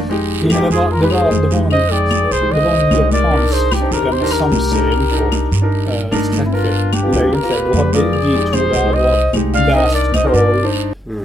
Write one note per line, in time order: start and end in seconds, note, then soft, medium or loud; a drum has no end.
0.00 0.64 F2 medium
0.09 0.45 G#3 medium
0.09 0.45 D#4 medium
0.09 0.46 G4 loud
0.09 high conga soft
0.09 long guiro medium
0.30 high conga soft
0.50 0.69 D#4 medium
0.50 0.70 G4 medium
0.50 high conga medium
0.50 short guiro medium
0.50 claves medium
0.60 0.88 G#3 medium
0.60 0.89 D#4 medium
0.60 0.89 G4 medium
0.70 1.27 F2 medium
0.70 0.90 F4 medium
0.70 0.93 G#4 medium
0.70 high conga soft
0.70 short guiro medium
0.90 1.03 F4 medium
0.90 1.03 A#4 medium
0.90 high conga soft
0.90 long guiro medium
1.00 1.35 G#3 medium
1.00 1.36 D#4 medium
1.00 1.36 G4 medium
1.00 1.12 G4 medium
1.00 1.13 B4 medium
1.11 1.51 G#4 medium
1.11 1.51 C5 loud
1.11 high conga soft
1.11 claves medium
1.30 2.25 F2 medium
1.30 high conga medium
1.30 short guiro medium
1.50 1.79 G#3 medium
1.50 1.79 D#4 medium
1.50 1.79 G4 medium
1.50 high conga medium
1.50 short guiro medium
1.71 1.93 C5 medium
1.71 1.93 D#5 loud
1.71 high conga soft
1.71 long guiro medium
1.71 claves medium
1.90 2.26 G#3 medium
1.90 2.26 D#4 medium
1.90 2.32 G#4 medium
1.90 2.33 D5 loud
1.90 2.26 G5 medium
1.90 high conga soft
2.11 high conga medium
2.11 short guiro medium
2.11 claves medium
2.31 2.87 C2 medium
2.31 2.53 G#4 medium
2.31 2.53 C5 loud
2.31 high conga soft
2.31 short guiro medium
2.40 2.76 G#3 medium
2.40 2.76 D#4 medium
2.40 2.77 G4 medium
2.51 3.11 C5 medium
2.51 3.12 D#5 loud
2.51 high conga soft
2.51 long guiro medium
2.71 high conga soft
2.90 3.85 C2 medium
2.90 3.19 G#3 medium
2.90 3.19 D#4 medium
2.90 3.20 G4 medium
2.90 high conga medium
2.90 short guiro medium
2.90 claves medium
3.11 3.53 A#4 medium
3.11 3.54 D5 loud
3.11 high conga medium
3.11 short guiro medium
3.31 3.66 D4 medium
3.31 3.66 D#4 medium
3.31 3.67 A#4 medium
3.31 high conga soft
3.31 long guiro medium
3.52 3.73 G#4 medium
3.52 3.75 C5 medium
3.52 high conga soft
3.71 3.77 F4 medium
3.71 3.94 G4 medium
3.71 high conga medium
3.71 short guiro medium
3.71 claves medium
3.76 3.93 D#4 medium
3.80 4.09 D4 medium
3.80 4.10 D#4 medium
3.80 4.10 C5 medium
3.91 4.48 D#2 medium
3.91 4.12 G4 medium
3.91 4.14 A#4 medium
3.91 high conga soft
3.91 short guiro medium
4.12 4.33 G4 medium
4.12 4.33 C5 medium
4.12 high conga soft
4.12 long guiro medium
4.21 4.56 D4 medium
4.21 4.57 D#4 medium
4.21 4.57 A#4 medium
4.31 5.93 G4 medium
4.31 5.92 A#4 medium
4.31 high conga soft
4.31 claves medium
4.51 5.46 C2 medium
4.51 high conga medium
4.51 short guiro medium
4.71 4.99 D4 medium
4.71 5.00 D#4 medium
4.71 5.00 A#4 medium
4.71 high conga medium
4.71 short guiro medium
4.92 high conga soft
4.92 long guiro medium
4.92 claves medium
5.11 5.47 D4 medium
5.11 5.47 D#4 medium
5.11 5.47 A#4 medium
5.11 high conga soft
5.32 high conga medium
5.32 short guiro medium
5.32 claves medium
5.52 6.08 G2 medium
5.52 high conga soft
5.52 short guiro medium
5.61 5.97 D4 medium
5.61 5.97 D#4 medium
5.61 5.98 A#4 medium
5.72 high conga soft
5.72 long guiro medium
5.92 high conga soft
6.11 7.07 G2 medium
6.11 6.40 D4 loud
6.11 6.40 D#4 medium
6.11 6.41 A#4 loud
6.11 high conga medium
6.11 short guiro medium
6.11 claves medium
6.33 high conga medium
6.33 short guiro medium
6.45 6.54 C4 soft
6.45 6.55 E4 medium
6.52 6.87 B3 medium
6.52 6.93 D4 medium
6.52 6.88 F4 medium
6.52 6.95 F4 medium
6.52 6.88 A#4 medium
6.52 high conga soft
6.52 long guiro medium
6.73 high conga soft
6.93 7.34 D4 medium
6.93 7.35 G4 medium
6.93 high conga medium
6.93 short guiro medium
6.93 claves medium
7.02 7.31 B3 medium
7.02 7.31 F4 medium
7.02 7.31 G4 medium
7.13 7.69 D2 medium
7.13 high conga soft
7.13 short guiro medium
7.32 7.53 G4 medium
7.32 7.55 A#4 medium
7.32 high conga soft
7.32 long guiro medium
7.42 7.78 B3 medium
7.42 7.78 F4 medium
7.42 7.78 A#4 medium
7.53 7.95 G4 medium
7.53 7.95 B4 medium
7.53 high conga soft
7.53 claves medium
7.73 8.67 F2 medium
7.73 high conga medium
7.73 short guiro medium
7.92 8.13 B3 medium
7.92 8.13 F4 medium
7.92 8.54 G#4 medium
7.92 8.14 A#4 medium
7.92 8.55 D5 loud
7.92 high conga medium
7.92 short guiro medium
8.13 high conga soft
8.13 long guiro medium
8.13 claves medium
8.33 8.68 G#3 medium
8.33 8.69 D#4 medium
8.33 8.69 G4 medium
8.33 high conga soft
8.53 8.95 G#4 medium
8.53 8.95 C5 loud
8.53 high conga medium
8.53 short guiro medium
8.53 claves medium
8.73 9.29 C2 loud
8.73 high conga soft
8.73 short guiro medium
8.83 9.18 G#3 medium
8.83 9.18 D#4 medium
8.83 9.19 G4 medium
8.93 9.34 C5 medium
8.93 9.34 D#5 medium
8.93 high conga soft
8.93 long guiro medium
9.13 high conga soft
9.33 10.28 C2 medium
9.33 9.61 G#3 medium
9.33 9.62 D#4 medium
9.33 9.62 G4 medium
9.33 high conga medium
9.33 short guiro medium
9.33 claves medium
9.54 9.75 D5 medium
9.54 9.75 F5 loud
9.54 high conga medium
9.54 short guiro medium
9.73 10.09 D4 medium
9.73 10.09 D#4 medium
9.73 10.09 A#4 medium
9.73 9.93 C5 medium
9.73 9.93 D#5 loud
9.73 high conga soft
9.73 long guiro medium
9.93 10.15 A#4 medium
9.93 10.16 D5 loud
9.93 high conga soft
10.14 10.29 C5 medium
10.14 10.29 D#5 loud
10.14 high conga medium
10.14 short guiro medium
10.14 claves medium
10.23 10.51 D4 medium
10.23 10.52 D#4 medium
10.23 10.52 A#4 medium
10.27 10.36 G#4 medium
10.27 10.35 C5 medium
10.33 10.90 G2 medium
10.33 10.67 A#4 medium
10.33 10.67 D5 loud
10.33 high conga soft
10.33 short guiro medium
10.54 high conga soft
10.54 long guiro medium
10.63 10.93 D4 medium
10.63 10.93 D#4 medium
10.63 10.93 C5 medium
10.74 high conga soft
10.74 claves medium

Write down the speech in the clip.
Jo, men det var, det var, det var, en, det var en japansk renessanse innenfor uh, skrekkfilm, Mm. egentlig. Du hadde de, de to der. Du har Last Call. Mm.